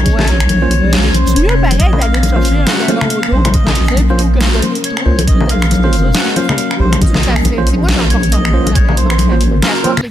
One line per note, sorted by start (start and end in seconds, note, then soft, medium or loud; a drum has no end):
0.00 0.48 A#1 loud
0.00 10.01 A#3 medium
0.00 10.01 C#4 medium
0.00 1.21 C#5 loud
0.00 1.78 C#5 loud
0.06 kick loud
0.06 closed hi-hat medium
0.19 snare soft
0.19 low conga medium
0.28 closed hi-hat medium
0.40 finger snap medium
0.40 closed hi-hat soft
0.49 1.35 A#1 loud
0.49 closed hi-hat medium
0.49 high conga medium
0.62 0.73 A#3 medium
0.62 0.73 C#4 medium
0.62 0.73 F4 medium
0.62 0.73 C5 loud
0.71 open hi-hat loud
0.93 snare loud
0.93 closed hi-hat medium
1.14 1.37 C5 loud
1.14 closed hi-hat medium
1.14 high conga medium
1.27 closed hi-hat soft
1.36 1.78 F1 loud
1.36 1.77 C#5 loud
1.36 closed hi-hat medium
1.49 finger snap medium
1.71 closed hi-hat medium
1.71 high conga medium
1.79 2.40 A#1 loud
1.79 8.74 A#4 loud
1.79 2.02 D#5 loud
1.79 kick loud
1.79 closed hi-hat medium
1.93 low conga medium
2.01 2.69 F5 loud
2.01 closed hi-hat medium
2.14 finger snap medium
2.23 closed hi-hat medium
2.23 high conga medium
2.36 2.65 A1 loud
2.36 2.46 A#3 medium
2.36 2.46 C#4 medium
2.36 2.46 F4 medium
2.36 2.46 C5 medium
2.45 open hi-hat loud
2.67 2.89 F#5 loud
2.67 snare loud
2.67 closed hi-hat medium
2.88 2.97 A#3 medium
2.88 2.97 C#4 medium
2.88 2.97 F4 medium
2.88 2.97 C5 loud
2.88 3.33 F5 loud
2.88 closed hi-hat medium
2.88 high conga medium
3.01 finger snap medium
3.01 low conga medium
3.10 closed hi-hat medium
3.23 finger snap medium
3.32 3.96 A#1 loud
3.32 3.54 C5 medium
3.45 finger snap soft
3.45 closed hi-hat medium
3.45 high conga medium
3.45 low conga loud
3.54 3.94 D#5 loud
3.54 kick loud
3.54 closed hi-hat medium
3.67 snare soft
3.67 low conga loud
3.75 closed hi-hat medium
3.88 finger snap medium
3.97 4.61 A#1 loud
3.97 closed hi-hat medium
3.97 high conga medium
4.10 4.20 A#3 medium
4.10 4.20 C#4 medium
4.10 4.20 F4 medium
4.10 4.20 C5 loud
4.19 open hi-hat loud
4.41 snare loud
4.41 closed hi-hat medium
4.62 4.72 C5 medium
4.62 closed hi-hat medium
4.62 high conga medium
4.75 closed hi-hat soft
4.84 5.25 C#5 medium
4.84 closed hi-hat medium
4.97 finger snap medium
5.06 5.26 C2 loud
5.06 5.20 A#3 medium
5.06 5.20 C#4 medium
5.06 5.20 F4 medium
5.06 5.20 C5 medium
5.19 closed hi-hat medium
5.19 high conga loud
5.27 6.13 A#1 loud
5.27 5.50 D#5 loud
5.27 kick loud
5.27 closed hi-hat medium
5.40 low conga loud
5.49 6.17 F5 loud
5.49 closed hi-hat medium
5.62 finger snap medium
5.71 closed hi-hat medium
5.71 high conga loud
5.84 5.94 A#3 medium
5.84 5.94 C#4 medium
5.84 5.94 F4 medium
5.84 5.94 C5 medium
5.93 open hi-hat loud
6.15 6.29 F#5 loud
6.15 snare loud
6.15 closed hi-hat medium
6.30 6.36 F#5 medium
6.36 6.45 A#3 loud
6.36 6.45 C#4 medium
6.36 6.45 F4 medium
6.36 6.45 C5 loud
6.36 6.77 F5 loud
6.36 closed hi-hat medium
6.36 high conga medium
6.49 finger snap medium
6.49 low conga medium
6.58 closed hi-hat medium
6.71 finger snap medium
6.80 7.44 A#1 loud
6.80 7.00 C5 medium
6.92 finger snap medium
6.92 closed hi-hat medium
6.92 high conga loud
6.92 low conga medium
7.01 7.42 D#5 loud
7.01 kick loud
7.01 closed hi-hat medium
7.14 snare soft
7.14 low conga loud
7.23 closed hi-hat medium
7.36 finger snap medium
7.45 8.74 A#1 loud
7.45 closed hi-hat medium
7.45 high conga medium
7.58 7.68 A#3 medium
7.58 7.68 C#4 medium
7.58 7.68 F4 medium
7.58 7.68 C5 loud
7.67 open hi-hat medium
7.89 snare loud
7.89 closed hi-hat medium
8.10 8.33 C#5 loud
8.10 closed hi-hat medium
8.10 high conga medium
8.23 closed hi-hat soft
8.32 8.72 D#5 loud
8.32 closed hi-hat medium
8.45 finger snap medium
8.54 8.68 A#3 medium
8.54 8.68 C#4 medium
8.54 8.68 F4 medium
8.54 8.68 C5 medium
8.66 closed hi-hat medium
8.66 high conga loud
8.75 9.35 A#1 loud
8.75 10.01 A#4 loud
8.75 8.96 C#5 loud
8.75 kick loud
8.75 closed hi-hat medium
8.89 low conga loud
8.97 9.38 C5 medium
8.97 closed hi-hat medium
9.10 finger snap medium
9.18 closed hi-hat medium
9.18 high conga medium
9.32 9.61 A1 loud
9.32 9.42 A#3 medium
9.32 9.42 C#4 medium
9.32 9.42 F4 medium
9.32 9.42 C5 loud
9.41 open hi-hat medium
9.62 10.01 A#4 loud
9.62 snare loud
9.62 closed hi-hat medium
9.84 9.93 A#3 medium
9.84 9.93 C#4 medium
9.84 9.93 F4 medium
9.84 9.93 C5 loud
9.84 closed hi-hat medium
9.84 high conga medium
9.97 finger snap medium
9.97 low conga medium